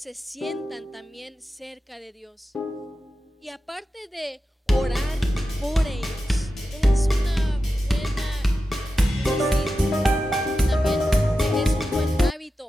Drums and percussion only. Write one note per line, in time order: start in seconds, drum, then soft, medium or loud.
4.69 kick medium
4.69 closed hi-hat soft
4.95 cross-stick medium
4.95 closed hi-hat medium
5.10 closed hi-hat soft
5.22 kick medium
5.22 closed hi-hat medium
5.36 cross-stick medium
5.49 closed hi-hat medium
5.64 closed hi-hat medium
5.76 kick medium
5.76 closed hi-hat soft
6.03 cross-stick medium
6.03 closed hi-hat medium
6.17 closed hi-hat medium
6.30 kick medium
6.30 closed hi-hat medium
6.57 closed hi-hat medium
6.71 closed hi-hat medium
6.83 kick medium
6.83 closed hi-hat medium
7.10 cross-stick medium
7.10 closed hi-hat medium
7.24 closed hi-hat medium
7.37 kick medium
7.37 closed hi-hat medium
7.64 closed hi-hat medium
7.78 closed hi-hat soft
7.90 kick medium
7.90 closed hi-hat medium
8.05 cross-stick medium
8.17 cross-stick medium
8.17 closed hi-hat medium
8.32 closed hi-hat soft
8.45 kick medium
8.45 closed hi-hat medium
8.72 cross-stick medium
8.72 closed hi-hat medium
8.86 closed hi-hat medium
8.98 kick medium
8.98 crash medium
8.98 shaker medium
9.25 cross-stick medium
9.25 closed hi-hat medium
9.25 shaker medium
9.40 closed hi-hat medium
9.52 kick medium
9.52 closed hi-hat medium
9.52 shaker medium
9.67 cross-stick medium
9.79 closed hi-hat medium
9.79 shaker medium
9.93 closed hi-hat medium
10.06 kick loud
10.06 closed hi-hat medium
10.06 shaker medium
10.33 cross-stick medium
10.33 closed hi-hat medium
10.33 shaker medium
10.47 closed hi-hat medium
10.59 kick medium
10.59 closed hi-hat medium
10.59 shaker medium
10.86 closed hi-hat medium
10.86 shaker medium
11.00 closed hi-hat medium
11.12 kick medium
11.12 closed hi-hat medium
11.12 shaker medium
11.39 cross-stick medium
11.39 closed hi-hat medium
11.39 shaker medium
11.54 closed hi-hat medium
11.66 kick medium
11.66 closed hi-hat medium
11.66 shaker medium
11.81 cross-stick medium
11.92 closed hi-hat medium
11.92 shaker medium
12.07 closed hi-hat medium
12.19 kick medium
12.19 closed hi-hat medium
12.19 shaker medium